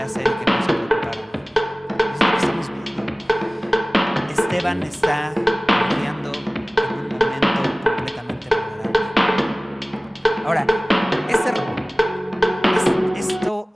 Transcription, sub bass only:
0.00 0.68 F#1 medium
1.34 2.42 F#1 loud
2.43 3.07 C#2 loud
3.08 4.40 F#1 medium
4.38 4.61 E1 medium
4.60 4.80 F#2 medium
4.82 5.89 F#1 loud
5.90 6.54 C#2 loud
6.56 7.63 F#1 medium
8.30 9.37 F#1 loud
9.38 10.02 C#2 medium
10.04 11.11 F#1 medium
11.56 11.76 E1 medium
11.77 12.85 F#1 medium
12.86 13.49 C#2 medium

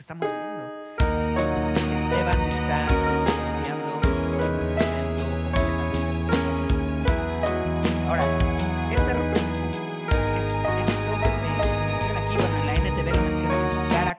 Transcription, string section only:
1.01 4.01 D#5 medium
1.01 4.01 F#5 medium
1.01 4.01 A#5 medium
1.01 4.01 D#6 medium
4.04 7.05 C#5 medium
4.04 13.11 G#5 soft
7.08 13.11 G#4 medium
7.08 10.08 F#5 medium
10.11 13.12 A#5 medium
10.11 13.12 D#6 medium
13.15 14.10 D#5 medium
13.15 14.10 F#5 medium
13.15 14.10 A#5 medium
13.15 14.10 D#6 medium

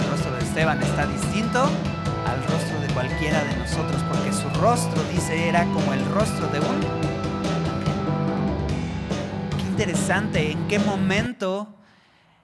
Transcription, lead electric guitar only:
0.00 0.18 E5 medium
0.20 0.39 E5 medium
0.42 0.84 F#5 loud
0.81 1.22 E5 medium
1.23 1.62 E5 medium
1.86 2.50 E5 medium
2.49 2.68 A5 loud
2.70 2.88 A5 medium
2.90 3.11 A5 loud
3.10 3.53 B5 loud
3.52 3.73 A5 loud
3.74 4.52 E5 medium
5.18 5.81 B4 medium
5.78 6.19 D5 medium
6.19 8.23 E5 loud

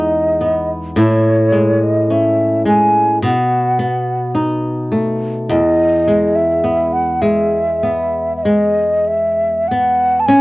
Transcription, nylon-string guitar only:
0.00 0.96 E2 medium
0.00 1.52 G#3 soft
0.00 0.95 D#4 soft
0.41 1.08 B3 soft
0.96 3.21 A2 medium
0.96 3.33 E4 medium
1.52 2.64 G#3 soft
2.10 3.34 C#4 soft
2.65 3.33 G#3 soft
3.22 5.60 B2 medium
3.79 6.07 B3 soft
4.35 5.53 D#4 soft
4.92 5.60 A3 soft
5.50 10.27 E2 medium
6.08 7.21 G#3 soft
6.64 7.82 B3 medium
7.22 8.45 G#3 soft
7.83 9.70 B3 soft
8.45 10.41 G#3 soft
9.71 10.39 B3 soft
10.28 10.41 C#4 medium

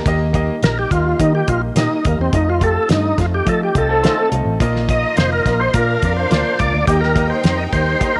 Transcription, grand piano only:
0.06 0.87 D#3 medium
0.06 0.24 A#3 loud
0.06 0.25 G4 loud
0.06 0.26 D#5 loud
0.33 0.52 A#3 loud
0.33 0.53 G4 medium
0.33 0.53 D#5 loud
0.62 0.81 A#3 medium
0.62 0.81 G4 medium
0.62 0.82 D#5 medium
0.91 1.10 A#3 medium
0.91 1.10 G4 medium
0.91 1.11 D#5 medium
1.19 1.38 A#3 medium
1.19 1.38 G4 medium
1.19 1.39 D#5 medium
1.48 1.67 A#3 medium
1.48 1.67 G4 medium
1.48 1.68 D#5 medium
1.76 1.95 A#3 medium
1.76 1.96 G4 medium
1.76 1.96 D#5 loud
2.05 2.24 A#3 medium
2.05 2.24 G4 medium
2.05 2.25 D#5 medium
2.33 2.52 A3 medium
2.33 2.52 F4 medium
2.33 2.53 D#5 loud
2.62 2.80 A3 medium
2.62 2.81 F4 medium
2.62 2.81 G4 medium
2.89 3.08 A3 medium
2.89 3.09 F4 medium
2.89 3.09 D#5 medium
3.18 3.37 A3 medium
3.18 3.37 F4 medium
3.18 3.38 D#5 medium
3.45 3.65 A3 medium
3.45 3.66 F4 medium
3.45 3.66 D#5 medium
3.75 3.94 A3 medium
3.75 3.94 F4 medium
3.75 3.95 D#5 medium
4.04 4.23 A3 loud
4.04 4.23 F4 medium
4.04 4.23 D#5 loud
4.32 4.51 A3 medium
4.32 4.52 F4 medium
4.32 4.52 D#5 medium
4.60 5.42 A#2 medium
4.60 4.79 A#3 loud
4.60 4.80 F4 loud
4.60 4.80 D#5 loud
4.89 5.08 A#3 medium
4.89 5.08 F4 medium
4.89 5.09 D#5 medium
5.18 5.36 A#3 medium
5.18 5.37 F4 medium
5.18 5.37 D#5 medium
5.46 5.65 A#3 medium
5.46 5.65 F4 medium
5.46 5.65 D#5 medium
5.74 6.56 A#2 medium
5.74 5.93 A#3 medium
5.74 5.93 F4 medium
5.74 5.94 D5 medium
6.03 6.22 A#3 medium
6.03 6.22 F4 medium
6.03 6.22 D5 medium
6.30 6.49 A#3 loud
6.30 6.50 F4 medium
6.30 6.50 D5 loud
6.60 6.78 A#3 medium
6.60 6.79 F4 medium
6.60 6.79 D5 medium
6.88 7.70 D#3 medium
6.88 7.07 A#3 loud
6.88 7.07 G4 medium
6.88 7.08 D#5 loud
7.15 7.34 A#3 medium
7.15 7.35 G4 medium
7.15 7.35 D#5 loud
7.44 7.63 A#3 medium
7.44 7.63 G4 medium
7.44 7.63 D#5 medium
7.73 7.92 A#3 medium
7.73 7.92 G4 medium
7.73 7.93 D#5 medium
8.00 8.19 A#3 medium
8.00 8.19 G4 medium
8.00 8.19 D#5 medium

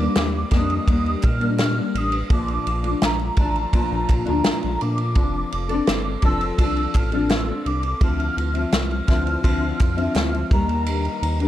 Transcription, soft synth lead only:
0.00 0.55 D6 loud
0.53 1.26 D#6 loud
1.25 1.99 F6 loud
1.98 2.35 D#6 loud
2.33 3.06 D6 loud
3.05 4.83 A#5 medium
4.81 6.24 D6 loud
6.25 6.98 E6 loud
6.96 7.34 F6 loud
7.33 7.68 E6 loud
7.67 8.02 D6 loud
8.04 8.70 F6 loud
8.74 10.48 F6 loud
10.53 11.48 A#5 medium

